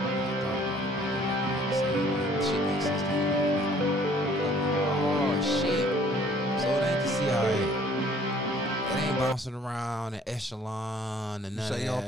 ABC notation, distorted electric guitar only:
X:1
M:4/4
L:1/8
Q:1/4=129
K:Clyd
V:1 name="Distorted electric guitar" clef=bass
[C,G,C]2 [C,G,C]2 [C,G,C] [G,C] [C,G,C] [G,C] | [G,,D,G,]2 [G,,D,G,]2 [G,,D,G,] [D,G,] [G,,D,G,] [D,G,] | [G,,D,G,]2 [G,,D,G,]2 [G,,D,G,] [D,G,] [G,,D,G,] [D,G,] | [C,G,C]2 [C,G,C]2 [C,G,C] [G,C] [C,G,C] [G,C] |
[C,G,C]2 [C,G,C]2 [C,G,C] [G,C] [C,G,C] [G,C] |]